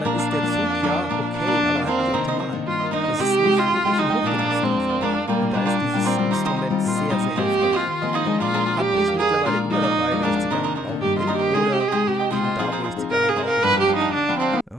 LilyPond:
<<
  \new Staff \with { instrumentName = "Cavaquinho" } { \time 4/4 \key bes \mixolydian \tempo 4 = 115 <d' bes' d'' f''>16 <d' bes' d'' f''>16 <d' bes' d'' f''>8. <bes' d'' f''>16 <d' bes' d'' f''>16 <bes' d'' f''>16 <d' bes' d'' f''>8 <d' bes' d'' f''>16 <d' bes' d'' f''>16 r16 <bes' d'' f''>16 <d' bes' d'' f''>16 <bes' d'' f''>16 | <ees' bes' c'' ees''>16 <ees' bes' c'' ees''>16 <ees' bes' c'' ees''>8. <bes' c'' ees''>16 <ees' bes' c'' ees''>16 <bes' c'' ees''>16 <aes' c'' ees'' g''>8 <aes' c'' ees'' g''>16 <aes' c'' ees'' g''>16 r16 <c'' ees'' g''>16 <aes' c'' ees'' g''>16 <c'' ees'' g''>16 | <aes' bes' d'' f''>16 <aes' bes' d'' f''>16 <aes' bes' d'' f''>8. <bes' d'' f''>16 <aes' bes' d'' f''>16 <bes' d'' f''>16 <f' bes' d'' g''>8 <f' bes' d'' g''>16 <f' bes' d'' g''>16 r16 <bes' d'' g''>16 <f' bes' d'' g''>16 <bes' d'' g''>16 | <ees' g' c'' ees''>16 <ees' g' c'' ees''>16 <ees' g' c'' ees''>8. <g' c'' ees''>16 <ees' g' c'' ees''>16 <g' c'' ees''>16 <f' aes' c'' ees''>8 <f' aes' c'' ees''>16 <f' aes' c'' ees''>16 r16 <aes' c'' ees''>16 <f' aes' c'' ees''>16 <aes' c'' ees''>16 |
<aes' bes' d'' f''>16 <aes' bes' d'' f''>16 <aes' bes' d'' f''>8. <bes' d'' f''>16 <aes' bes' d'' f''>16 <bes' d'' f''>16 <aes' bes' d'' f''>8 <aes' bes' d'' f''>16 <aes' bes' d'' f''>16 r16 <bes' d'' f''>16 <aes' bes' d'' f''>16 <bes' d'' f''>16 | <ees' bes' c'' ees''>16 <ees' bes' c'' ees''>16 <ees' bes' c'' ees''>8. <bes' c'' ees''>16 <ees' bes' c'' ees''>16 <bes' c'' ees''>16 <aes' c'' ees'' g''>8 <aes' c'' ees'' g''>16 <aes' c'' ees'' g''>16 r16 <c'' ees'' g''>16 <aes' c'' ees'' g''>16 <c'' ees'' g''>16 | <ees' aes' c'' f''>16 <ees' aes' c'' f''>16 <ees' aes' c'' f''>8. <aes' c'' f''>16 <ees' aes' c'' f''>16 <aes' c'' f''>16 <d' g' b' f''>8 <d' g' b' f''>16 <d' g' b' f''>16 r16 <g' b' f''>16 <d' g' b' f''>16 <g' b' f''>16 | }
  \new Staff \with { instrumentName = "Viola" } { \time 4/4 \key bes \mixolydian d'2~ d'8 d'4 c'8~ | c'8 r8 f'8 ees'8 g'8. f'8. ees'8 | d'8. c'8. d'8 bes8 d'4 c'8~ | c'8 r8 f'8 ees'8 g'8. f'8. ees'8 |
f'8. g'8. aes'8 f'8 ees'4 d'8~ | d'8 r8 \tuplet 3/2 { g'8 f'8 g'8 aes'8 g'8 aes'8 } g'8 f'8~ | f'8 r8 \tuplet 3/2 { bes'8 aes'8 bes'8 b'8 g'8 ees'8 d'8. c'8 b16 } | }
  \new Staff \with { instrumentName = "Nylon-string guitar" } { \time 4/4 \key bes \mixolydian << { <f bes d'>8. <f bes d'>8. <f bes d'>16 r16 <f bes d'>8. <f bes d'>8. <f bes d'>8 | <ees bes d'>8 r16 <ees bes d'>8. <ees bes d'>8 <aes ees' g'>8 <aes ees' g'>8. <aes ees' g'>8 <f aes d'>16~ | <f aes d'>8. <f aes d'>8. <f aes d'>16 r16 <g d' f'>8 <g d' f'>8 r16 <g d' f'>8 <g c' f'>16~ | <g c' f'>8. <g c' f'>8. <g c' f'>16 r16 <f bes c'>8 <f bes c'>8 r16 <f bes c'>8 <f aes d'>16~ |
<f aes d'>16 <f aes d'>8. <f aes d'>8. r16 <f aes d'>8 <f aes d'>8 r16 <f aes d'>16 <f aes d'>8 | <ees bes d'>8 r16 <ees bes d'>8. <ees bes d'>8 <aes ees' g'>8 r16 <aes ees' g'>8. <aes ees' g'>8 | <c' ees' aes'>8 r16 <c' ees' aes'>8. <c' ees' aes'>8 <f b d'>8 <f b d'>8 r16 <f b d'>8 <f bes ees'>16 | } \\ { bes,4 f,4 bes,4 f,4 | c4 g,4 c4 c4 | bes,4 f,4 bes,4 bes,4 | ees4 bes,4 aes,4 ees4 |
bes,4 f,4 bes,4 f,4 | c4 g,4 c4 c4 | f4 c4 g,4 d4 | } >> }
>>